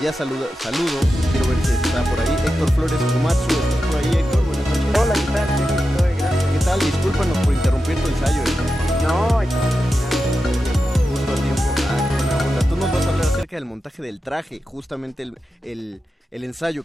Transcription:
0.00 C#4 E4 F#4 A#4 F#5
0.31 C#4 E4 F#4 A#4 E5
0.61 snare
0.72 C#4 E4 F#4 A#4 G#5, snare
0.88 snare
1.02 E1 B3 D#4 E4 G#4 D#5, kick, closed hi-hat, crash, impact
1.14 E4
1.23 D#4, closed hi-hat
1.34 E1 B3 D#4 E4 G#4 D#5
1.44 B3, closed hi-hat
1.55 G#4
1.64 E1 B3 D#4 E4 G#4 E5 G#5, kick, open hi-hat
1.76 B3
1.85 B4, snare, closed hi-hat
1.96 E1 B3 D#4 E4 G#4 D#5, high woodblock
2.05 D#4 G#5, closed hi-hat
2.17 E1 B3 D#4 E4 G#4 C#5 G#5
2.26 B3 E5, closed hi-hat
2.38 E1 B3 D#4 E4 G#4 E5, closed hi-hat
2.47 E2 B3 D#4 E4 G#4 E5, closed hi-hat, high woodblock
2.59 B3
2.67 B1 A#3 B3 D#4 F#4 A#4 D#5, kick, closed hi-hat
2.80 D#4
2.88 B3 D#5, closed hi-hat
3.00 B1 B3 D#4 F#4 A#4 D#5
3.09 A#3, closed hi-hat
3.21 F#4
3.30 B1 B3 D#4 F#4 A#4 C#5 F#5, kick, open hi-hat
3.41 A#3
3.51 A#4 C#5, snare, closed hi-hat
3.62 B1 B3 D#4 F#4 A#4 D#5
3.71 B3, closed hi-hat
3.83 B1 B3 D#4 F#4 A#4 C#5, high woodblock
3.92 A#3, closed hi-hat
4.03 B1 B3 D#4 F#4 A#4 F#5, closed hi-hat
4.12 B1 B3 D#4 F#4 A#4 C#5 F#5, kick, closed hi-hat
4.24 A#3
4.33 C#2 B3 C#4 E4 G#4 B4 E5, kick, closed hi-hat
4.45 E4
4.54 C#4, closed hi-hat
4.65 C#2 C#4 E4 G#4 B4 E5
4.74 B3, closed hi-hat
4.87 G#4
4.95 C#2 C#4 E4 G#4 B4 F#5 G#5, kick, open hi-hat
5.07 B3
5.16 B4, snare, closed hi-hat
5.27 C#2 C#4 E4 G#4 B4 E5, high woodblock
5.37 C#4 G#5, closed hi-hat
5.48 C#2 C#4 E4 G#4 B4 D#5 G#5
5.57 B3 E5, closed hi-hat
5.69 C#2 C#4 E4 G#4 B4 F#5, closed hi-hat
5.78 C#2 C#4 E4 G#4 B4 F#5, closed hi-hat, high woodblock
5.90 B3
5.99 F#1 A#3 C#4 E4 F#4 A#4 E5, kick, closed hi-hat
6.11 E4
6.19 C#4 F#5, closed hi-hat
6.31 F#1 C#4 E4 F#4 A#4 E5
6.40 A#3, closed hi-hat
6.52 F#4
6.61 F#1 C#4 E4 F#4 A#4 C#5 F#5, kick, open hi-hat
6.72 A#3, high woodblock
6.82 A#4, snare, closed hi-hat
6.93 F#1 C#4 E4 F#4 A#4 E5
7.02 C#4, closed hi-hat
7.14 F#1 C#4 E4 F#4 A#4 F#5, high woodblock
7.23 A#3, closed hi-hat
7.34 F#2 C#4 E4 F#4 A#4 E5, closed hi-hat
7.44 F#4 E5, kick, closed hi-hat
7.55 F#1 A#3 C#4 E4 F#4 A#4 F#5
7.64 E1 B3 D#4 E4 G#4 D#5, kick, closed hi-hat
7.76 E4
7.85 D#4, closed hi-hat
7.96 E1 B3 D#4 E4 G#4 D#5
8.05 B3, closed hi-hat
8.17 G#4
8.26 E1 B3 D#4 E4 G#4 E5 G#5, kick, open hi-hat
8.38 B3
8.47 B4, snare, closed hi-hat
8.58 E1 B3 D#4 E4 G#4 D#5, high woodblock
8.68 D#4 G#5, closed hi-hat
8.79 E1 B3 D#4 E4 G#4 C#5 G#5
8.88 B3 E5, closed hi-hat
9.00 E1 B3 D#4 E4 G#4 E5, closed hi-hat
9.09 E2 B3 D#4 E4 G#4 E5, closed hi-hat, high woodblock
9.21 B3
9.30 B1 B3 D#4 F#4 A#4 D#5, kick, closed hi-hat
9.41 D#4
9.50 B3 D#5, closed hi-hat
9.62 B1 B3 D#4 F#4 A#4 D#5
9.71 A#3, closed hi-hat
9.83 F#4
9.92 B1 B3 D#4 F#4 A#4 C#5 F#5, kick, open hi-hat
10.04 A#3
10.12 A#4 C#5, snare, closed hi-hat
10.24 B1 B3 D#4 F#4 A#4 D#5
10.33 B3, closed hi-hat
10.45 B1 B3 D#4 F#4 A#4 C#5, high woodblock
10.54 A#3, closed hi-hat
10.65 B1 B3 D#4 F#4 A#4 F#5, closed hi-hat
10.74 B1 B3 D#4 F#4 A#4 C#5 F#5, kick, closed hi-hat
10.86 A#3
10.95 C#2 B3 C#4 E4 G#4 B4 E5, kick, closed hi-hat
11.07 E4
11.16 C#4, closed hi-hat
11.27 C#2 C#4 E4 G#4 B4 E5
11.36 B3, closed hi-hat
11.48 G#4
11.57 C#2 C#4 E4 G#4 B4 F#5 G#5, kick, open hi-hat
11.69 B3
11.78 B4, snare, closed hi-hat
11.89 C#2 C#4 E4 G#4 B4 E5, high woodblock
11.99 C#4 G#5, closed hi-hat
12.10 C#2 C#4 E4 G#4 B4 D#5 G#5
12.19 B3 E5, closed hi-hat
12.31 C#2 C#4 E4 G#4 B4 F#5, closed hi-hat
12.40 C#2 C#4 E4 G#4 B4 F#5, closed hi-hat, high woodblock
12.52 B3
12.61 F#1 C#4 E4 F#4 A#4 E5, kick, closed hi-hat
12.72 E4
12.81 C#4 F#5, closed hi-hat
12.93 F#1 C#4 E4 F#4 A#4 E5
13.02 A#3, closed hi-hat
13.14 F#4
13.23 F#1 C#4 E4 F#4 A#4 C#5 F#5, kick, open hi-hat
13.34 A#3, high woodblock

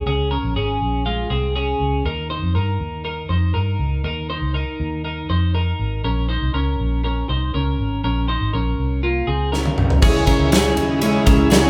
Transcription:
0.06 C#2 C#4 G#4
0.31 C#4 A#4
0.43 A#1
0.56 G#1 C#4 G#4
0.81 A#1
1.06 G#3 F4
1.30 C2 C4 G#4
1.56 C#4 G#4
1.80 C#2
2.05 D#2 D#4 A#4
2.30 D#4 C5
2.42 F2
2.55 G2 D#4 A#4
2.80 D#2
3.05 D#4 A#4
3.29 F2 D#4 C5
3.54 G2 D#4 A#4
3.79 C#2
4.04 D#2 D#4 A#4
4.30 D#4 C5
4.42 C#2
4.54 D#4 A#4
4.80 D#2
5.05 D#4 A#4
5.29 F2 D#4 C5
5.55 D#4 A#4
5.79 G#1
6.04 A#1 C#4 A#4
6.29 D#4 C5
6.42 C2
6.54 C#2 C#4 A#4
6.80 A#1
7.04 C#4 A#4
7.29 C2 D#4 C5
7.54 C#2 C#4 A#4
7.79 G#1
8.04 A#1 C#4 A#4
8.28 D#4 C5
8.41 G#1
8.53 A#1 C#4 A#4
8.78 C2
9.03 A#3 F4
9.27 C#2 C4 G#4
9.52 C#4 A#4, snare
9.66 high tom
9.78 C2, mid tom
9.90 floor tom
10.02 C#2 C#3 G#3 C#4 E4 G#4 C#5, kick, crash, tambourine
10.27 C#4 E4 G#4 A#4 C#5, kick, ride, tambourine
10.39 C#2
10.51 G#3 C#4 E4 G#4 C#5, snare, ride, tambourine
10.77 D#2 C#4 E4 G#4 D#5, ride
11.01 C#3 G#3 C#4 E4 G#4 C#5, ride
11.26 C#2 C#3 G#3 C#4 E4 G#4 A#4 E5, kick, ride, tambourine
11.50 C#2 C#4 E4 G#4 C#5, snare, ride, tambourine
11.64 C#3 G#3 C#4 E4 G#4

